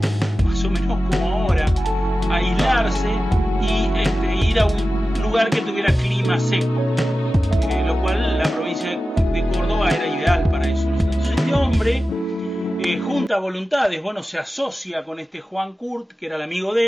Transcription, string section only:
0.39 5.84 F#3 medium
0.39 5.84 C#4 medium
0.39 5.84 E4 medium
0.39 5.84 F#4 medium
5.88 9.14 A3 medium
5.88 10.60 B3 medium
5.88 9.14 D#4 medium
9.17 10.62 E3 medium
9.17 10.62 D4 medium
9.17 10.62 G#4 medium
10.64 12.09 C#3 medium
10.64 12.09 G#3 medium
10.64 12.09 B3 medium
10.64 12.09 E4 medium
12.10 13.27 F#2 medium
12.10 13.27 F#3 medium
12.10 13.27 A3 medium
12.10 13.27 E4 medium

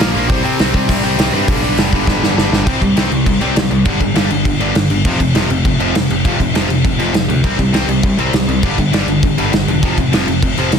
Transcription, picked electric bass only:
0.00 0.13 A#1 loud
0.15 0.30 A#1 loud
0.30 0.43 C2 medium
0.45 0.57 C3 loud
0.60 0.72 C2 loud
0.74 0.87 C2 loud
0.89 1.02 C2 loud
1.04 1.16 C2 loud
1.18 1.31 C2 loud
1.33 1.46 G2 medium
1.48 1.73 B1 medium
1.77 1.90 F1 loud
1.93 2.05 G1 medium
2.07 2.20 G1 medium
2.22 2.35 G1 loud
2.37 2.50 G1 loud
2.51 2.64 G1 loud
2.67 2.79 C2 medium
2.82 2.94 C2 medium
2.96 3.09 C2 medium
3.11 3.24 C2 medium
3.27 3.39 C2 loud
3.41 3.53 C2 medium
3.55 3.68 C2 loud
3.71 3.83 C2 medium
3.86 3.98 G1 medium
4.01 4.13 G1 medium
4.14 4.27 G1 loud
4.30 4.42 G1 loud
4.45 4.58 G1 loud
4.59 4.72 G1 medium
4.75 4.87 G1 medium
4.90 5.02 G1 medium
5.05 5.17 F1 medium
5.20 5.33 F1 loud
5.35 5.47 F1 loud
5.49 5.62 F1 loud
5.65 5.77 F1 medium
5.79 5.92 F1 loud
5.94 6.07 F1 loud
6.10 6.22 F1 loud
6.25 6.37 F1 medium
6.40 6.52 F1 medium
6.54 6.67 F1 medium
6.69 6.81 F1 medium
6.84 6.97 F1 medium
6.99 7.11 F1 medium
7.14 7.26 F1 loud
7.28 7.41 D2 medium
7.44 7.56 C2 medium
7.59 7.71 C2 medium
7.72 7.85 C2 medium
7.87 8.00 C2 medium
8.03 8.16 C2 medium
8.17 8.30 C2 medium
8.32 8.45 C2 medium
8.48 8.60 C2 loud
8.63 8.76 G1 medium
8.78 8.91 G1 medium
8.92 9.05 G1 loud
9.08 9.21 G1 medium
9.23 9.35 G1 medium
9.38 9.51 G1 medium
9.53 9.65 G1 loud
9.68 9.81 E1 loud
9.83 9.95 F1 medium
9.98 10.10 F1 loud
10.13 10.25 F1 loud
10.27 10.40 F1 loud
10.43 10.55 F1 loud
10.57 10.70 F1 loud
10.72 10.79 F1 loud

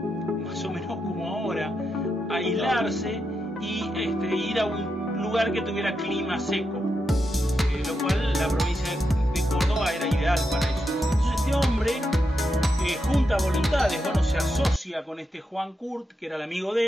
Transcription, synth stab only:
0.03 0.26 A3 medium
0.03 0.26 E4 medium
0.03 0.26 F#4 medium
0.03 0.26 G#4 loud
0.28 0.47 A3 medium
0.28 0.47 E4 medium
0.28 0.47 F#4 medium
0.28 0.47 G#4 loud
1.44 2.02 A3 medium
1.44 2.02 E4 medium
1.44 2.02 F#4 medium
1.44 2.02 G#4 loud
2.04 2.41 A3 medium
2.04 2.41 E4 medium
2.04 2.41 F#4 medium
2.04 2.41 A4 medium
2.45 2.72 A3 medium
2.45 2.72 E4 medium
2.45 2.72 F#4 medium
2.45 2.72 A4 loud
2.80 2.99 G3 medium
2.80 2.99 D4 medium
2.80 2.99 E4 medium
2.80 2.99 F#4 medium
4.06 4.29 G3 medium
4.06 4.29 D4 medium
4.06 4.29 E4 medium
4.06 4.29 F#4 loud
4.31 4.50 G3 medium
4.31 4.50 D4 medium
4.31 4.51 E4 medium
4.31 4.51 F#4 loud
5.47 6.05 G3 medium
5.47 6.06 D4 medium
5.47 6.06 E4 medium
5.47 6.06 F#4 loud
6.08 6.45 G3 medium
6.08 6.45 D4 medium
6.08 6.45 E4 medium
6.08 6.45 G4 medium
6.48 6.76 G3 medium
6.48 6.76 D4 medium
6.48 6.76 E4 medium
6.48 6.76 G4 loud
6.84 7.03 G3 medium
6.84 7.03 D4 medium
6.84 7.03 E4 medium
6.84 7.03 F#4 medium
7.09 7.84 C#4 loud
7.09 7.85 D4 medium
7.09 7.85 A4 loud
8.09 8.32 C#4 medium
8.09 8.33 D4 medium
8.09 8.33 A4 loud
8.35 8.54 C#4 loud
8.35 8.54 D4 medium
8.35 8.54 A4 loud
9.50 10.09 C#4 medium
9.50 10.09 D4 medium
9.50 10.09 A4 loud
10.11 10.48 C#4 medium
10.11 10.48 D4 medium
10.11 10.48 B4 medium
10.51 10.79 C#4 loud
10.51 10.79 D4 medium
10.51 10.79 B4 loud
10.87 11.06 D#4 medium
10.87 11.06 E4 medium
10.87 11.06 B4 medium
12.13 12.36 D#4 medium
12.13 12.36 E4 medium
12.13 12.36 B4 loud
12.38 12.57 D#4 loud
12.38 12.57 E4 medium
12.38 12.57 B4 loud
13.54 14.12 D#4 medium
13.54 14.12 E4 medium
13.54 14.12 B4 loud
14.14 14.51 D#4 medium
14.14 14.51 E4 medium
14.14 14.51 C#5 medium

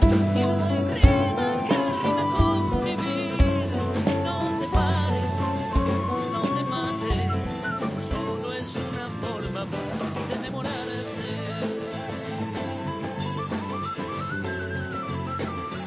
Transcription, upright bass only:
0.02 0.82 G2 medium
1.03 1.30 G2 medium
2.39 2.65 G2 loud
2.73 3.26 G3 medium
3.40 4.46 F#2 medium
4.74 5.54 F#2 medium
5.76 6.02 F#2 medium
7.11 7.37 F#2 medium
7.44 7.97 F#3 medium
8.11 9.17 G2 medium
9.45 10.25 G2 medium
10.46 10.73 G2 medium
11.81 12.07 G2 medium
12.14 12.67 G3 medium

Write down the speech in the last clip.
y no hay rima que rime con vivir. No te pares, no te mates, solo es una forma más de demorarse.